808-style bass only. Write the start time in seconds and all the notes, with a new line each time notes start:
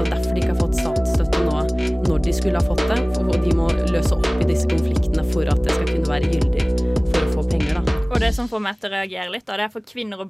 Already playing: B1
0.42 B1
0.96 B1
2.05 B1
2.60 B1
3.33 B1
3.69 B1
4.42 D2
4.96 B1
5.51 B1
6.23 B1
6.60 B1
6.96 B1
7.51 B1
7.87 B1
8.15 B1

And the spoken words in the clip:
er jo derfor de ikke har fått statsstøtte nå når de skulle ha fått det. Og de må løse opp i disse konfliktene for at det skal kunne være gyldig for å få penger, da. Og det som får meg til å reagere litt, da, det er for kvinner og